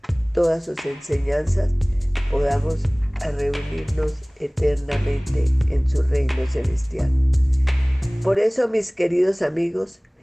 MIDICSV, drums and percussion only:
0, 0, Header, 1, 2, 480
1, 0, Start_track
1, 0, Tempo, 689655
1, 64, Time_signature, 4, 2, 24, 8
1, 5810, End_track
2, 0, Start_track
2, 0, Title_t, "Drums"
2, 63, Note_on_c, 9, 36, 103
2, 67, Note_on_c, 9, 82, 28
2, 132, Note_off_c, 9, 36, 0
2, 137, Note_off_c, 9, 82, 0
2, 304, Note_on_c, 9, 82, 69
2, 374, Note_off_c, 9, 82, 0
2, 438, Note_on_c, 9, 82, 39
2, 508, Note_off_c, 9, 82, 0
2, 544, Note_on_c, 9, 39, 86
2, 545, Note_on_c, 9, 82, 27
2, 614, Note_off_c, 9, 39, 0
2, 615, Note_off_c, 9, 82, 0
2, 782, Note_on_c, 9, 36, 97
2, 782, Note_on_c, 9, 82, 69
2, 851, Note_off_c, 9, 36, 0
2, 852, Note_off_c, 9, 82, 0
2, 918, Note_on_c, 9, 82, 38
2, 987, Note_off_c, 9, 82, 0
2, 1024, Note_on_c, 9, 82, 31
2, 1094, Note_off_c, 9, 82, 0
2, 1262, Note_on_c, 9, 36, 55
2, 1264, Note_on_c, 9, 82, 66
2, 1331, Note_off_c, 9, 36, 0
2, 1334, Note_off_c, 9, 82, 0
2, 1398, Note_on_c, 9, 82, 36
2, 1468, Note_off_c, 9, 82, 0
2, 1505, Note_on_c, 9, 39, 91
2, 1506, Note_on_c, 9, 82, 32
2, 1574, Note_off_c, 9, 39, 0
2, 1575, Note_off_c, 9, 82, 0
2, 1747, Note_on_c, 9, 82, 71
2, 1816, Note_off_c, 9, 82, 0
2, 1879, Note_on_c, 9, 82, 41
2, 1949, Note_off_c, 9, 82, 0
2, 1982, Note_on_c, 9, 36, 111
2, 1986, Note_on_c, 9, 82, 29
2, 2051, Note_off_c, 9, 36, 0
2, 2056, Note_off_c, 9, 82, 0
2, 2228, Note_on_c, 9, 82, 70
2, 2297, Note_off_c, 9, 82, 0
2, 2360, Note_on_c, 9, 82, 43
2, 2430, Note_off_c, 9, 82, 0
2, 2466, Note_on_c, 9, 39, 89
2, 2467, Note_on_c, 9, 82, 29
2, 2536, Note_off_c, 9, 39, 0
2, 2537, Note_off_c, 9, 82, 0
2, 2703, Note_on_c, 9, 36, 100
2, 2703, Note_on_c, 9, 82, 69
2, 2772, Note_off_c, 9, 36, 0
2, 2772, Note_off_c, 9, 82, 0
2, 2838, Note_on_c, 9, 82, 43
2, 2908, Note_off_c, 9, 82, 0
2, 2944, Note_on_c, 9, 82, 31
2, 3013, Note_off_c, 9, 82, 0
2, 3183, Note_on_c, 9, 82, 69
2, 3184, Note_on_c, 9, 36, 104
2, 3253, Note_off_c, 9, 82, 0
2, 3254, Note_off_c, 9, 36, 0
2, 3317, Note_on_c, 9, 82, 39
2, 3386, Note_off_c, 9, 82, 0
2, 3425, Note_on_c, 9, 39, 95
2, 3426, Note_on_c, 9, 82, 32
2, 3494, Note_off_c, 9, 39, 0
2, 3496, Note_off_c, 9, 82, 0
2, 3666, Note_on_c, 9, 82, 78
2, 3735, Note_off_c, 9, 82, 0
2, 3799, Note_on_c, 9, 82, 41
2, 3869, Note_off_c, 9, 82, 0
2, 3904, Note_on_c, 9, 36, 111
2, 3907, Note_on_c, 9, 82, 31
2, 3974, Note_off_c, 9, 36, 0
2, 3976, Note_off_c, 9, 82, 0
2, 4145, Note_on_c, 9, 82, 72
2, 4214, Note_off_c, 9, 82, 0
2, 4279, Note_on_c, 9, 82, 42
2, 4349, Note_off_c, 9, 82, 0
2, 4383, Note_on_c, 9, 39, 88
2, 4384, Note_on_c, 9, 82, 29
2, 4453, Note_off_c, 9, 39, 0
2, 4454, Note_off_c, 9, 82, 0
2, 4624, Note_on_c, 9, 82, 75
2, 4625, Note_on_c, 9, 36, 104
2, 4694, Note_off_c, 9, 82, 0
2, 4695, Note_off_c, 9, 36, 0
2, 4758, Note_on_c, 9, 82, 41
2, 4828, Note_off_c, 9, 82, 0
2, 4864, Note_on_c, 9, 82, 33
2, 4934, Note_off_c, 9, 82, 0
2, 5106, Note_on_c, 9, 36, 59
2, 5106, Note_on_c, 9, 82, 70
2, 5175, Note_off_c, 9, 36, 0
2, 5176, Note_off_c, 9, 82, 0
2, 5241, Note_on_c, 9, 82, 41
2, 5310, Note_off_c, 9, 82, 0
2, 5344, Note_on_c, 9, 39, 96
2, 5345, Note_on_c, 9, 82, 34
2, 5414, Note_off_c, 9, 39, 0
2, 5415, Note_off_c, 9, 82, 0
2, 5587, Note_on_c, 9, 82, 75
2, 5657, Note_off_c, 9, 82, 0
2, 5719, Note_on_c, 9, 82, 40
2, 5788, Note_off_c, 9, 82, 0
2, 5810, End_track
0, 0, End_of_file